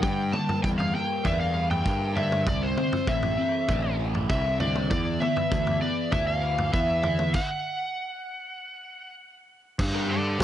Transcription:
0.02 picked electric bass G2, overdriven electric guitar G3, electric slide guitar G5, kick, floor tom
0.32 overdriven electric guitar A#3, electric slide guitar A5, mid tom
0.49 floor tom
0.62 picked electric bass E2, overdriven electric guitar G3, electric slide guitar G5, kick
0.79 electric slide guitar F5, floor tom
0.94 overdriven electric guitar A#3, electric slide guitar G5
1.24 picked electric bass E2, overdriven electric guitar D4, electric slide guitar E5, kick, floor tom
1.40 electric slide guitar F5
1.55 overdriven electric guitar G3
1.71 electric slide guitar G5, floor tom
1.84 picked electric bass G2, overdriven electric guitar A#3, kick
2.15 overdriven electric guitar D4, electric slide guitar E5, floor tom, mid tom
2.32 mid tom
2.46 picked electric bass C2, overdriven electric guitar C3, electric slide guitar D5, kick, floor tom
2.63 electric slide guitar C5
2.77 overdriven electric guitar C4, electric slide guitar C5, mid tom
2.93 floor tom
3.07 picked electric bass A1, overdriven electric guitar E3, electric slide guitar E5, kick
3.23 floor tom
3.38 overdriven electric guitar C4
3.68 picked electric bass A1, overdriven electric guitar D4, kick, floor tom
3.99 overdriven electric guitar E3
4.15 floor tom
4.30 picked electric bass C2, overdriven electric guitar C4, electric slide guitar E5, kick
4.60 overdriven electric guitar D4, electric slide guitar D5, floor tom, mid tom
4.75 mid tom
4.90 picked electric bass E2, overdriven electric guitar E3, electric slide guitar D5, kick, floor tom
5.20 overdriven electric guitar B3, electric slide guitar E5, mid tom
5.37 floor tom
5.51 picked electric bass D2, overdriven electric guitar E3, kick
5.67 floor tom
5.81 overdriven electric guitar B3, electric slide guitar D5
6.11 picked electric bass D2, overdriven electric guitar E4, electric slide guitar E5, kick, floor tom
6.27 electric slide guitar F5
6.42 overdriven electric guitar E3
6.58 floor tom
6.72 picked electric bass E2, overdriven electric guitar B3, electric slide guitar E5, kick
7.03 overdriven electric guitar E4, floor tom, mid tom
7.19 mid tom
7.34 electric slide guitar F#5, kick, crash
9.79 picked electric bass G2, kick, floor tom, crash
9.94 overdriven electric guitar G3 D4 G4 A#4
10.10 electric slide guitar A4 D5
10.40 picked electric bass G3, kick, floor tom

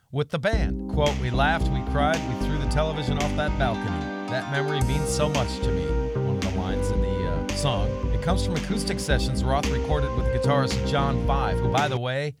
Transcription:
0.53 analog synth bass C2, synth keys G3 C4 D#4 G4, guzheng D#4, kick
0.80 guzheng C4
0.93 analog synth bass C2
1.06 analog synth bass C2, guzheng D#4, snare
1.33 analog synth bass C2, synth keys G3 C4 D#4 G4, guzheng F4, kick
1.46 guzheng D#4
1.60 analog synth bass C2, guzheng G4, kick
1.73 guzheng F4
1.87 analog synth bass C2, guzheng G4
2.00 synth keys G3 C4 D#4 G4
2.13 analog synth bass C2, guzheng D#4, snare
2.27 guzheng F4
2.40 analog synth bass G1, synth keys G3 B3 D4 G4, guzheng G4
2.54 guzheng D#4
2.67 guzheng D4, kick
2.94 guzheng B3
3.07 analog synth bass G1, synth keys G3 B3 D4 G4
3.20 analog synth bass G1, guzheng D4, snare
3.48 analog synth bass G1, guzheng D#4, kick
3.61 synth keys G3 B3 D4 G4, guzheng D4
3.74 guzheng G4
3.87 guzheng F4
4.01 guzheng G4
4.28 guzheng D#4
4.41 guzheng F4
4.54 guzheng G4, soft synth lead G4
4.68 guzheng D#4
4.81 analog synth bass C2, synth keys G3 C4 D#4 G4, soft synth lead A#4, kick, crash
5.08 analog synth bass C2
5.21 synth keys G3 C4 D#4 A#4
5.35 analog synth bass C2, snare
5.62 analog synth bass C2, soft synth lead A#4, kick
5.89 analog synth bass C2, kick
6.15 analog synth bass C3, synth keys G3 C4 D#4 G4
6.42 analog synth bass C2, snare
6.55 synth keys G3 C4 D#4 G4
6.69 analog synth bass G1, synth keys G3 B3 D4 G4, soft synth lead B4
6.95 soft synth lead B4, kick
7.22 analog synth bass G1
7.36 synth keys G3 B3 D4 G4
7.49 analog synth bass G1, soft synth lead D5, snare
7.76 analog synth bass G1, soft synth lead C5, kick
8.03 analog synth bass G1, soft synth lead B4, kick
8.29 analog synth bass G2, synth keys G3 B3 D4 G4, kick
8.56 analog synth bass G1, snare
8.70 synth keys G3 B3 D4 G4
8.83 analog synth bass B1
9.10 analog synth bass C2, synth keys G3 C4 D#4 G4, kick
9.37 analog synth bass C2
9.50 synth keys G3 C4 D#4 G4
9.63 analog synth bass C2, soft synth lead A#4, snare
9.90 analog synth bass C2, soft synth lead C5, kick
10.17 analog synth bass C2, soft synth lead C5, kick
10.44 analog synth bass C3, synth keys G3 C4 D#4 G4, soft synth lead A#4
10.71 analog synth bass C2, snare
10.84 synth keys G3 C4 D#4 G4
10.97 analog synth bass A#1, synth keys F3 A#3 D4 F4
11.24 soft synth lead A#4, kick
11.51 analog synth bass A#1
11.64 synth keys F3 A#3 D4 G4
11.78 analog synth bass A#1, soft synth lead G4, snare

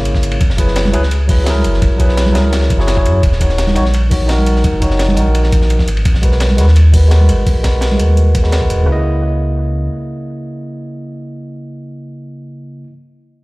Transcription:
Already playing: analog synth bass G#1, tine electric piano C#3 A#3 E4 C#5
0.05 closed hi-hat, ride
0.14 kick, snare
0.23 closed hi-hat, ride
0.32 ride
0.41 kick, closed hi-hat, ride
0.50 analog synth bass F#1, snare
0.57 tine electric piano F#3 E4 G#4 B4, kick, closed hi-hat, ride
0.68 snare
0.76 snare, closed hi-hat, ride
0.85 snare, high conga
0.92 analog synth bass C#2, tine electric piano F#3 E4 G#4 B4, closed hi-hat, ride
1.03 snare
1.11 closed hi-hat, ride
1.28 tine electric piano F#3 E4 G#4 B4, kick, closed hi-hat, open hi-hat
1.44 tine electric piano F#3 E4 G#4, snare, closed hi-hat, ride
1.50 tine electric piano A#4
1.55 high conga
1.64 analog synth bass F#1, closed hi-hat, ride
1.74 snare
1.82 kick, closed hi-hat, ride
1.91 analog synth bass B1
1.98 tine electric piano F#3 E4 G#4 B4, kick, closed hi-hat, ride
2.09 snare
2.17 snare, closed hi-hat, ride
2.26 snare, high conga
2.32 analog synth bass C#2, tine electric piano F#3 E4 G#4, snare, closed hi-hat, ride
2.38 tine electric piano A#4
2.44 high conga
2.53 snare, closed hi-hat, ride
2.63 snare
2.70 analog synth bass F#1, kick, closed hi-hat, ride
2.78 tine electric piano F#3 E4 G#4 C#5, snare
2.88 snare, closed hi-hat, ride
2.95 tine electric piano F#3 E4 G#4 C#5, kick
3.06 analog synth bass F#2, closed hi-hat, ride
3.23 analog synth bass D#1, kick, closed hi-hat, ride
3.32 snare
3.39 tine electric piano D#3 D#4 F#4 C#5, kick, closed hi-hat, ride
3.49 snare
3.58 snare, closed hi-hat, ride
3.67 snare, high conga
3.75 analog synth bass A#1, tine electric piano D#3 D#4 F#4 C#5, snare, closed hi-hat, ride
3.85 snare
3.94 closed hi-hat, ride
4.10 tine electric piano D#3 D#4 F#4 C#5, kick, closed hi-hat, open hi-hat
4.26 tine electric piano D#3 D#4, snare, closed hi-hat, ride
4.30 tine electric piano F#4 A#4
4.39 high conga
4.46 closed hi-hat, ride
4.56 snare
4.64 kick, closed hi-hat, ride
4.73 analog synth bass F#1
4.80 tine electric piano D#3 D#4 F#4 C#5, kick, closed hi-hat, ride
4.91 snare
4.99 snare, closed hi-hat, ride
5.08 snare, high conga
5.14 analog synth bass A#1, tine electric piano D#3 D#4, closed hi-hat, ride
5.18 tine electric piano F#4 A#4
5.26 high conga
5.35 closed hi-hat, ride
5.43 snare
5.52 kick, closed hi-hat, ride
5.62 snare
5.70 closed hi-hat, ride
5.79 kick, snare
5.88 analog synth bass G#1, closed hi-hat, ride
5.97 ride
6.05 kick, closed hi-hat, ride
6.14 analog synth bass B1, snare
6.22 tine electric piano G#3 F#4 A#4 B4, kick, closed hi-hat, ride
6.32 snare
6.40 snare, closed hi-hat, ride
6.49 snare, high conga
6.57 analog synth bass D#2, tine electric piano G#3 F#4 A#4 B4, snare, closed hi-hat, ride
6.68 snare
6.76 closed hi-hat, ride
6.92 tine electric piano G#3 F#4 A#4 B4, kick, closed hi-hat, open hi-hat
7.08 tine electric piano G#3 F#4, snare, closed hi-hat, ride
7.12 tine electric piano A#4 B4
7.21 high conga
7.29 analog synth bass G#1, closed hi-hat, ride
7.47 kick, closed hi-hat, open hi-hat
7.56 analog synth bass B1
7.63 tine electric piano G#3 F#4 A#4 B4, kick, snare, closed hi-hat, ride
7.81 snare, closed hi-hat, ride
7.90 snare, high conga
7.97 analog synth bass D#2, tine electric piano G#3 F#4 A#4, closed hi-hat, ride
8.03 tine electric piano B4
8.08 high conga
8.17 closed hi-hat
8.35 kick, closed hi-hat, ride
8.43 tine electric piano G#3 F#4 A#4 B4, snare
8.52 snare, closed hi-hat, ride
8.60 tine electric piano G#3 F#4 A#4 B4, kick
8.70 analog synth bass D#1, closed hi-hat, ride
8.83 tine electric piano C#3 A#3
8.88 analog synth bass C#2, tine electric piano E4
8.92 tine electric piano D#5

